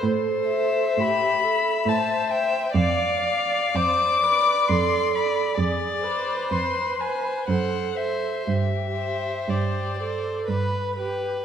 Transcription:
<<
  \new Staff \with { instrumentName = "Violin" } { \time 3/4 \key g \mixolydian \tempo 4 = 62 c''4 b''4 a''8 g''8 | f''4 d'''4 c'''8 b''8 | d''4 c'''8 aes''8 fis''8 e''8 | e''4 d''4 r4 | }
  \new Staff \with { instrumentName = "Violin" } { \time 3/4 \key g \mixolydian r8 e''4 e''4 e''8 | d''8 d''4 d''4 d''8 | r8 c''4 c''8 c''8 c''8 | r8 c''4 c''8 b'8 b'8 | }
  \new Staff \with { instrumentName = "Viola" } { \time 3/4 \key g \mixolydian a'4 g'8 a'8 c''4 | d''4 c''8 b'8 a'4 | aes'8 b'4. a'4 | g'4 g'8 a'8 b'8 g'8 | }
  \new Staff \with { instrumentName = "Cello" } { \clef bass \time 3/4 \key g \mixolydian a,4 a,4 a,4 | f,4 f,4 f,4 | f,4 f,4 fis,4 | g,4 g,4 g,4 | }
>>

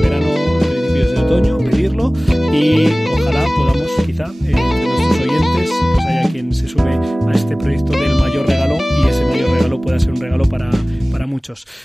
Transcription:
<<
  \new Staff \with { instrumentName = "Overdriven electric guitar" } { \time 4/4 \key e \minor \tempo 4 = 107 a'16 a'16 b'8 b'2 r4 | b'16 a'16 b'16 b'16 a'16 b'16 b'16 a'16 b'8 b'8 r4 | b'16 a'16 b'16 b'16 a'16 b'16 b'16 a'16 b'8 g''8 r4 | r2 d''4 e''8 d''8 |
b'8 b'8 r2. | }
  \new Staff \with { instrumentName = "Tine electric piano" } { \time 4/4 \key e \minor <g b e'>2 <a c' dis'>2 | <g b e'>1 | <g b e'>1 | <g b e'>1 |
<g b e'>1 | }
  \new Staff \with { instrumentName = "Fingered electric bass" } { \clef bass \time 4/4 \key e \minor e,8 r16 e,8 r16 e,16 r16 b,,16 b,,8 b,16 c,8 dis,8 | e,8 r16 a,8. d,8. d,8 r16 e,8 r16 d,16 | b,,8 r16 e,8 r16 e,8 r16 e,8 e8 r16 b,,16 r16 | e,8 r16 a,8. d,8. d,8 r16 e,8 r16 d,16 |
b,,8 r16 e,8 r16 e,8 r16 e,16 g,,8 a,,8 b,,8 | }
  \new DrumStaff \with { instrumentName = "Drums" } \drummode { \time 4/4 <hh bd>8 hh16 hh16 <hh sn>8 hh16 <hh bd>16 hh8 <hh bd>16 hh16 <hh sn>16 hh16 hh16 hh16 | <hh bd>16 hh16 hh16 hh16 <hh sn>8 hh16 hh16 hh16 hh16 <hh bd>16 hh16 <hh sn>8 hho8 | <hh bd>16 hh16 hh16 hh16 <hh sn>8 hh16 sn16 hh8 <hh bd>16 <hh sn>16 <hh sn>16 hh16 hho16 <hh sn>16 | <hh bd>16 hh16 hh16 hh16 <hh sn>8 hh16 hh16 hh16 hh16 <hh bd>16 hh16 <hh sn>8 hho8 |
<hh bd>16 hh16 hh16 <hh sn>16 <hh sn>8 hh16 bd16 hh8 <hh bd>16 hh16 <hh sn>16 hh16 hho16 hh16 | }
>>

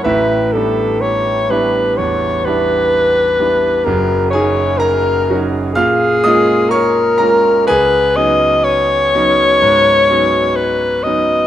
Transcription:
<<
  \new Staff \with { instrumentName = "Alto saxophone" } { \time 4/4 \key a \lydian \tempo 4 = 63 b'8 a'8 cis''8 b'8 cis''8 b'4. | \key cis \dorian ais'8 cis''8 ais'8 r8 gis'4 ais'4 | b'8 dis''8 cis''2 b'8 dis''8 | }
  \new Staff \with { instrumentName = "Grand piano" } { \time 4/4 \key a \lydian <e' e''>2.~ <e' e''>8 r8 | \key cis \dorian r8 <gis' gis''>8 <ais' ais''>4 <eis'' eis'''>8 <dis'' dis'''>8 <cis'' cis'''>8 <ais' ais''>8 | <gis' gis''>2.~ <gis' gis''>8 r8 | }
  \new Staff \with { instrumentName = "Grand piano" } { \time 4/4 \key a \lydian <a,, a,>8 <g b d' e'>4 <g b d' e'>8 e,8 <g b d' e'>4 <g b d' e'>8 | \key cis \dorian <fis,, fis,>8 <fis cis' dis' fis'>4 <fis cis' dis' fis'>8 ais,8 <gis ais cis' eis'>4 <gis ais cis' eis'>8 | cis,8 <fis b cis' dis'>4 <fis b cis' dis'>8 gis,8 <fis b cis' dis'>4 <fis b cis' dis'>8 | }
>>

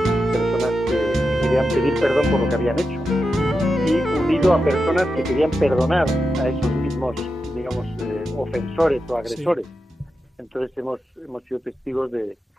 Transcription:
<<
  \new Staff \with { instrumentName = "Tine electric piano" } { \time 4/4 \key d \minor \tempo 4 = 110 <bes g' f'' a''>2~ <bes g' f'' a''>8 <bes g' f'' bes''>4. | <f' c'' e'' g''>1 | <d' bes' c'' e''>2. <d' c'' e''>4 | \key d \dorian r1 |
r1 | }
  \new Staff \with { instrumentName = "Alto saxophone" } { \time 4/4 \key d \minor a'8 bes'4 c''4. bes'8 c''8~ | c''8 r4 bes'16 gis'16 a'16 d''16 cis''16 b'16 c''16 a'16 f'16 d'16 | e'16 g'16 a'16 fis'16 g'16 c'16 r2 r8 | \key d \dorian r1 |
r1 | }
  \new Staff \with { instrumentName = "Nylon-string guitar" } { \time 4/4 \key d \minor << { <a d' f'>8 <d' f'>4 <a d' f'>4. <a d' f'>8 r8 | <g c' f'>4. <g c' f'>4 <g c' f'>4. | <bes d' e'>8 <bes d' e'>4 <bes d' e'>4. <f c' e'>4 | \key d \dorian <b f' a'>8 r8 <b f' a'>4. <b f' a'>4 <g cis' e'>8~ |
<g cis' e'>4. <g cis' e'>4. <g cis' e'>4 | } \\ { bes,2 bes,2 | d2 a,2 | e2 e4 r4 | d2 a,2 |
a,2 e2 | } >> }
  \new Staff \with { instrumentName = "Fingered electric bass" } { \clef bass \time 4/4 \key d \minor bes,,2 d,8 d,4. | d,2 a,,8 a,,4. | e,2 g,8 e,8 d,4 | \key d \dorian d,2 a,,4 a,,4 |
a,,2 e,4 e,4 | }
  \new DrumStaff \with { instrumentName = "Drums" } \drummode { \time 4/4 <hh bd ss>8 hh8 hh8 <hh bd ss>8 <hh bd>8 hh8 hh8 <hh ss>8 | <hh bd>8 hh8 <hh ss>8 <hh bd>8 <hh bd ss>8 hh8 hh8 <hh bd>8 | <hh bd ss>8 hh8 hh8 <hh bd ss>8 <hh bd>8 hh8 hh8 <hh ss>8 | <hh bd>8 hh8 <hh ss>8 <hh bd>8 <hh bd ss>8 hh8 hh8 <hh bd>8 |
<hh bd ss>8 hh8 hh8 <hh bd ss>8 <hh bd>8 hh8 hh8 <hh ss>8 | }
>>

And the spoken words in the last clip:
personas que, que querían pedir perdón por lo que habían hecho. Y unido a personas que querían perdonar a esos mismos, digamos, eh, ofensores o agresores. Entonces hemos, hemos sido testigos de,